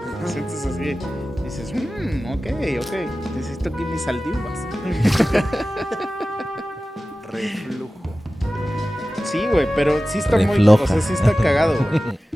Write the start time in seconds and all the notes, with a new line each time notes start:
Already playing: F#3 C#4 D#4 F4 F#4 G#4 A#4
0.10 G#2 G#4, snare, closed hi-hat
0.26 finger snap, snare, closed hi-hat
0.63 F2, kick, closed hi-hat
0.85 snare, closed hi-hat
1.00 C#2 F#3 C#4 D#4 E4 B4, closed hi-hat
1.37 F#1 F#3 C#4 D#4 E4 B4, kick, closed hi-hat
1.58 closed hi-hat
1.74 finger snap, snare, closed hi-hat
1.97 G#1
2.12 C2, kick, closed hi-hat
2.34 kick
2.48 C#2 F#3 C#4 D#4 E4 G#4 B4, kick, closed hi-hat
2.73 snare
2.86 F#3 C#4 D#4 E4, closed hi-hat
2.90 B4
3.06 D#2, snare, closed hi-hat
3.22 finger snap, snare, closed hi-hat
3.60 D#2, kick, closed hi-hat
3.74 B4
3.97 closed hi-hat
4.33 C#2 F#3 C#4 D#4 F#4, kick, closed hi-hat
4.38 E4 B4
4.54 closed hi-hat
4.71 G#4, finger snap, muted fretless electric bass stroke, snare, closed hi-hat
4.92 D#2, kick
5.08 G4, closed hi-hat
5.29 D2, kick, snare, closed hi-hat
5.45 kick, crash
6.96 snare
7.33 snare
7.54 snare
7.70 snare
8.05 floor tom
8.26 floor tom
8.41 G#1 C#3 G#3 B3 C#4 D#4 F#4 B4, kick, closed hi-hat
8.45 B4
8.65 snare
8.78 closed hi-hat
8.99 snare, closed hi-hat
9.12 C5, closed hi-hat
9.18 C#5, finger snap, snare
9.38 muted fretless electric bass stroke
9.52 F#1, kick, open hi-hat
9.74 snare, closed hi-hat
9.89 D#5, closed hi-hat
10.26 G#1 G#3 B3 C#4 F#4, kick, closed hi-hat
10.30 B4
10.47 closed hi-hat
10.63 finger snap, snare, closed hi-hat
10.68 B4
10.85 A#1, kick
11.01 G1 C#5, closed hi-hat
11.21 kick, snare, closed hi-hat
11.37 G#1 G#3 B3 C#4 F#4, kick, closed hi-hat
11.42 G#4
11.62 snare
11.75 closed hi-hat
11.79 A#4
11.95 snare, closed hi-hat